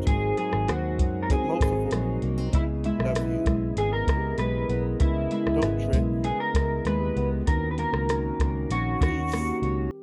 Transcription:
Already playing: steel-string acoustic guitar F#3 C4 D#4, tonewheel organ C4 D#4 F#4 A#4
0.07 picked electric bass G#1, steel-string acoustic guitar G#2, clean electric guitar G#4, kick, closed hi-hat
0.37 steel-string acoustic guitar F#3, clean electric guitar G#4, closed hi-hat
0.53 picked electric bass G#1, cross-stick
0.68 picked electric bass D#2, steel-string acoustic guitar C4, clean electric guitar F#4, cross-stick, closed hi-hat
0.99 picked electric bass F#2, steel-string acoustic guitar F#3, kick, closed hi-hat
1.23 clean electric guitar A#4
1.30 steel-string acoustic guitar C4, clean electric guitar G#4, kick, closed hi-hat
1.60 picked electric bass G#1, steel-string acoustic guitar D#4, kick, cross-stick, closed hi-hat
1.91 picked electric bass A#1, steel-string acoustic guitar F#3, cross-stick, closed hi-hat
2.22 picked electric bass C2, steel-string acoustic guitar A#3, closed hi-hat
2.38 steel-string acoustic guitar C4
2.51 picked electric bass C#2, steel-string acoustic guitar C#3, tonewheel organ B3 E4 D#5, clean electric guitar E4, kick, closed hi-hat
2.56 tonewheel organ G#4
2.84 steel-string acoustic guitar G#3, clean electric guitar E4, closed hi-hat
2.99 picked electric bass B1, cross-stick
3.15 steel-string acoustic guitar B3, cross-stick, closed hi-hat
3.45 picked electric bass B1, steel-string acoustic guitar G#3, kick, cross-stick, closed hi-hat
3.77 picked electric bass G#1, steel-string acoustic guitar B3, clean electric guitar G#4, closed hi-hat
3.93 clean electric guitar A#4
4.07 picked electric bass C#2, steel-string acoustic guitar E4, kick, cross-stick, closed hi-hat
4.38 picked electric bass B1, steel-string acoustic guitar G#3, clean electric guitar B4, cross-stick, closed hi-hat
4.69 picked electric bass B1, steel-string acoustic guitar B3, closed hi-hat
5.00 picked electric bass C#2, steel-string acoustic guitar C#3, clean electric guitar E4, kick, closed hi-hat
5.31 steel-string acoustic guitar G#3, clean electric guitar E4, closed hi-hat
5.46 picked electric bass C#2, cross-stick
5.62 picked electric bass G#1, steel-string acoustic guitar B3, cross-stick, closed hi-hat
5.92 picked electric bass B1, steel-string acoustic guitar G#3, kick, closed hi-hat
6.24 steel-string acoustic guitar B3, clean electric guitar G#4, closed hi-hat
6.40 clean electric guitar A#4
6.54 picked electric bass C#2, steel-string acoustic guitar E4, kick, cross-stick, closed hi-hat
6.85 picked electric bass D#2, steel-string acoustic guitar G#3, clean electric guitar B4, cross-stick, closed hi-hat
7.16 picked electric bass C#2, steel-string acoustic guitar B3, closed hi-hat
7.45 picked electric bass D#2, steel-string acoustic guitar D#3, tonewheel organ A#3 C#4 D#4, clean electric guitar A#4, kick, closed hi-hat
7.49 tonewheel organ F#4
7.71 clean electric guitar B4
7.78 steel-string acoustic guitar A#3, clean electric guitar A#4, closed hi-hat
7.93 picked electric bass C#2, cross-stick
8.09 steel-string acoustic guitar C#4, cross-stick, closed hi-hat
8.39 picked electric bass C#2, steel-string acoustic guitar A#3, kick, cross-stick, closed hi-hat
8.70 picked electric bass A#1, steel-string acoustic guitar C#4, clean electric guitar F#4, closed hi-hat
9.01 picked electric bass D#2, clean electric guitar F#4, steel-string acoustic guitar F#4, kick, cross-stick, closed hi-hat
9.32 steel-string acoustic guitar A#3, cross-stick, closed hi-hat
9.62 picked electric bass C#2, steel-string acoustic guitar C#4, closed hi-hat

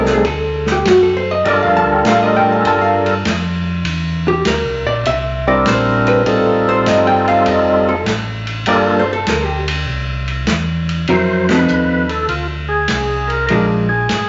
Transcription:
Already playing: tonewheel organ C2 G3 A3 C4 D#4 A4
0.05 snare
0.13 hollow-body jazz guitar G#4
0.25 tonewheel organ D2, hollow-body jazz guitar A4, ride
0.66 snare
0.72 hollow-body jazz guitar G4
0.85 tonewheel organ F#2, hollow-body jazz guitar F#4, snare, hi-hat pedal, ride
1.03 hollow-body jazz guitar A4
1.17 hollow-body jazz guitar C5
1.31 hollow-body jazz guitar D#5
1.44 tonewheel organ G2 G3 D4 F4 A4 A#4, ride
1.48 hollow-body jazz guitar D5
1.63 tonewheel organ F2, hollow-body jazz guitar F5
1.77 hollow-body jazz guitar A5
1.84 tonewheel organ D2
1.93 hollow-body jazz guitar G5
2.05 tonewheel organ A2, hollow-body jazz guitar F5, snare, hi-hat pedal, ride
2.23 hollow-body jazz guitar D#5
2.37 hollow-body jazz guitar G5
2.52 hollow-body jazz guitar G#5
2.65 tonewheel organ G2, hollow-body jazz guitar A5, ride
2.81 hollow-body jazz guitar F5
3.06 ride
3.25 tonewheel organ F2, snare, hi-hat pedal, ride
3.84 tonewheel organ E2, ride
4.28 hollow-body jazz guitar G4
4.45 tonewheel organ D2, hollow-body jazz guitar A#4, snare, hi-hat pedal, ride
4.65 tonewheel organ C2
4.85 tonewheel organ A#1, hollow-body jazz guitar D5
5.05 tonewheel organ C2, hollow-body jazz guitar E5, ride
5.47 tonewheel organ G3 C4 D4 E4 A#4, hollow-body jazz guitar D5
5.66 tonewheel organ A#1, hollow-body jazz guitar C5, snare, hi-hat pedal, ride
6.07 hollow-body jazz guitar B4, ride
6.26 tonewheel organ A1 G3 C4 D#4 F4 A4, hollow-body jazz guitar A4, ride
6.69 hollow-body jazz guitar C5
6.86 tonewheel organ G1, hollow-body jazz guitar D#5, snare, hi-hat pedal, ride
7.07 hollow-body jazz guitar G5
7.27 hollow-body jazz guitar F5, ride
7.46 tonewheel organ F1, hollow-body jazz guitar D#5, ride
7.89 hollow-body jazz guitar A4
8.06 tonewheel organ A1, snare, hi-hat pedal, ride
8.47 ride
8.66 tonewheel organ G1 G3 A#3 D4 F4 A4, hollow-body jazz guitar D5, ride
8.99 hollow-body jazz guitar C5
9.13 hollow-body jazz guitar A4
9.27 tonewheel organ D2, hollow-body jazz guitar A#4, snare, hi-hat pedal, ride
9.44 hollow-body jazz guitar G4
9.68 ride
9.87 tonewheel organ C2
10.28 ride
10.47 tonewheel organ E2, snare, hi-hat pedal, ride
10.89 ride
11.07 tonewheel organ F2 C5, hollow-body jazz guitar F#3 C#4 E4 A#4, ride
11.49 hollow-body jazz guitar F3 C4 D#4 A4, tonewheel organ B4, snare, ride
11.68 tonewheel organ D#2, hi-hat pedal
12.09 tonewheel organ A4, ride
12.29 tonewheel organ D2 F4, ride
12.69 tonewheel organ G#4
12.88 tonewheel organ C2, snare, hi-hat pedal, ride
13.28 tonewheel organ A#4, ride
13.47 tonewheel organ A#1 A#4, hollow-body jazz guitar F3 G#3, ride
13.52 hollow-body jazz guitar D4
13.89 tonewheel organ G#4
14.09 tonewheel organ G#1, snare, hi-hat pedal, ride

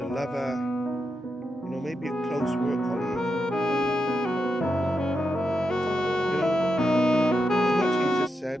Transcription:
Already playing: grand piano F#2 F#3 A#3 E4
0.09 grand piano B2, alto saxophone B3
0.47 grand piano B3
0.86 grand piano D#4
1.24 grand piano B3
1.62 grand piano F#3
2.02 grand piano B3, alto saxophone G#4
2.40 grand piano B1 B2, alto saxophone F#4
2.60 grand piano B3
2.79 grand piano F#3
2.96 grand piano B3, alto saxophone G#4
3.15 grand piano F#3, alto saxophone A#4
3.34 grand piano B3
3.51 grand piano D#4, alto saxophone G#4
3.70 grand piano C#4
3.88 grand piano D#4
4.07 grand piano B3
4.25 grand piano F#3, alto saxophone F#4
4.44 grand piano B3
4.61 grand piano F#1 F#2, alto saxophone E4
4.81 grand piano F#3
4.97 alto saxophone C#4, grand piano E4
5.16 grand piano F#3, alto saxophone D#4
5.34 grand piano A#3, alto saxophone E4
5.51 grand piano F#3
5.70 grand piano A#3, alto saxophone F#4
5.87 grand piano G#3
6.06 grand piano A#3
6.24 grand piano F#3
6.42 grand piano E4, alto saxophone E4
6.60 grand piano F#3
6.77 grand piano B1 B2, alto saxophone D#4
6.95 grand piano B3
7.13 grand piano F#3
7.31 grand piano B3, alto saxophone F#4
7.49 grand piano F#3, alto saxophone G#4
7.66 grand piano B3
7.82 grand piano D#4, alto saxophone F#4
8.02 grand piano C#4
8.21 grand piano D#4

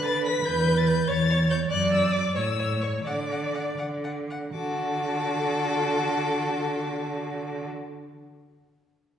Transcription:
Already playing: cello D3, viola B4
0.05 violin B4 A6
0.25 violin B4 B6
0.46 cello E2, violin B4 G6
0.67 violin B4
0.78 violin A6
0.87 violin B4 G6
1.08 cello E2, viola C#5, violin C#5 A6
1.30 violin C#5
1.50 violin C#5 G6
1.70 cello F#2, violin D5 F#6, viola D5
1.91 violin D5 E6
2.13 violin D5 D6
2.35 cello A2, violin C#5 E6, viola C#5
2.59 violin C#5
2.81 violin C#5 C#6
3.04 cello D3, viola D5, violin F#5 D6
3.31 violin F#5
3.55 violin F#5
3.78 cello D3, violin F#5
4.04 violin F#5
4.30 violin F#5
4.53 cello D3, viola F#4, violin A4 D6

